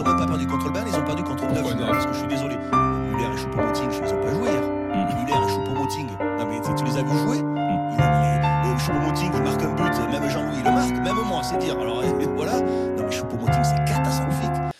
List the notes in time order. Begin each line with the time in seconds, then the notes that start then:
0.05 F2 D6
0.50 C6
0.93 D4 D5
1.42 C3 E5
1.88 D4 D5 D6 E6
1.94 C7
2.31 E5
2.72 C2 D6
3.14 A#5
3.58 D4 D5
4.02 G2 E5
4.47 D4 D5
4.90 F5
5.32 G2 A#5
5.76 A5
6.20 D4 A#4
6.65 D3 C5
7.10 D4 A#4
7.56 F5
7.98 D2 F5
8.43 A5
8.89 D4 F4
9.33 A2 G4
9.79 D4 F4 D6
9.84 F6 A6
10.22 E5
10.66 B1 F#5
11.10 C#6
11.54 C#4 F#4
12.02 F#2 G#4
12.52 C#4 F#4
13.00 D#5
13.47 D2 F5
13.95 C4 A5
14.43 F4